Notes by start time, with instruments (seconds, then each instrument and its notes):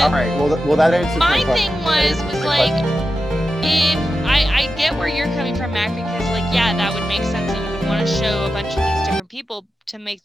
Already playing: upright bass F1, steel-string acoustic guitar F2, five-string banjo C4, resonator guitar played with a steel bar A4
0.05 steel-string acoustic guitar F3 A3 C4 F4, five-string banjo F4, fiddle C5
0.24 five-string banjo F4
0.38 upright bass G1, steel-string acoustic guitar C3, five-string banjo C4
0.56 five-string banjo F4, fiddle C5
0.70 upright bass A1, steel-string acoustic guitar F3 A3 C4 F4, five-string banjo F4
0.88 five-string banjo F4, fiddle D#5
1.02 upright bass A#1, steel-string acoustic guitar A#2, five-string banjo A#3, resonator guitar played with a steel bar A#4, fiddle F5
1.20 five-string banjo D4, fiddle D5
1.35 upright bass G1, steel-string acoustic guitar D3 G3 D4 G4, five-string banjo F4
1.53 five-string banjo F3, fiddle C5
1.67 upright bass A1, steel-string acoustic guitar F2, five-string banjo F4
1.86 five-string banjo A#4, fiddle D5
2.00 upright bass A#1, steel-string acoustic guitar D3 G3 D4 G4, five-string banjo F4
2.19 five-string banjo D4, fiddle F5
2.33 upright bass C2, steel-string acoustic guitar C3, five-string banjo C4, resonator guitar played with a steel bar G4, fiddle G5
2.51 five-string banjo E4, fiddle E5
2.65 steel-string acoustic guitar E3 G3 C4 E4, five-string banjo G4
2.84 five-string banjo A#4, fiddle D5
2.97 upright bass G1, steel-string acoustic guitar G2, five-string banjo C4
3.16 five-string banjo G4, fiddle C5
3.30 steel-string acoustic guitar E3 G3 C4 E4, five-string banjo A#4
3.48 five-string banjo G4, fiddle D5
3.62 upright bass F2, steel-string acoustic guitar F2, five-string banjo C4, resonator guitar played with a steel bar D#4, fiddle F5
3.80 five-string banjo D#4, fiddle D5
3.95 upright bass F1, steel-string acoustic guitar D#3 A3 C4 F4, five-string banjo F4
4.13 five-string banjo F4, fiddle C5
4.26 upright bass G1, steel-string acoustic guitar G2, five-string banjo C4, fiddle D#5
4.45 five-string banjo F4, fiddle D5
4.58 upright bass A1, steel-string acoustic guitar A2, five-string banjo F4, fiddle C5
4.77 five-string banjo F4, fiddle A4
4.90 upright bass A#1, steel-string acoustic guitar A#2, five-string banjo A#3, resonator guitar played with a steel bar D4, fiddle A#4
5.23 steel-string acoustic guitar F3 A#3 D4 F4, five-string banjo F4
5.41 five-string banjo F3
5.54 upright bass F2, steel-string acoustic guitar F2, five-string banjo F4
5.73 five-string banjo A#4
5.87 steel-string acoustic guitar F3 A#3 D4 F4, five-string banjo F4
6.05 five-string banjo D4, fiddle D5
6.19 upright bass F1, steel-string acoustic guitar F2, five-string banjo F4, resonator guitar played with a steel bar A4, fiddle F5
6.37 five-string banjo C4
6.52 steel-string acoustic guitar F3 A3 C4 F4, five-string banjo F4, fiddle D#5
6.69 steel-string acoustic guitar C4 F4, five-string banjo F4, fiddle D5
6.83 upright bass C2, steel-string acoustic guitar C3, five-string banjo A#3
6.91 five-string banjo C4
7.02 five-string banjo F4
7.16 steel-string acoustic guitar F3 A3 C4 F4, five-string banjo F4, fiddle C5
7.34 five-string banjo F4, fiddle D#5
7.48 upright bass E1, steel-string acoustic guitar E2, five-string banjo E4, resonator guitar played with a steel bar G4, fiddle D5
7.66 five-string banjo G4
7.81 steel-string acoustic guitar E3 G3 C4 E4, five-string banjo C4, fiddle C5
7.99 fiddle A#4, five-string banjo A#4
8.13 upright bass C2, steel-string acoustic guitar C3, five-string banjo E4, fiddle C5
8.31 five-string banjo C4
8.46 steel-string acoustic guitar D3, five-string banjo E4
8.64 five-string banjo C4, fiddle E5
8.76 upright bass D#2, steel-string acoustic guitar D#3, five-string banjo A#3, resonator guitar played with a steel bar G4, fiddle A5
8.96 five-string banjo D#4
9.10 steel-string acoustic guitar G3 A#3 D#4 G4, five-string banjo G4, fiddle G5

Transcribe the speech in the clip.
All right. Well, th- well, that answers my, My question. thing was was like if I I get where you're coming from, Mac, because like yeah, that would make sense that you would want to show a bunch of these different people to make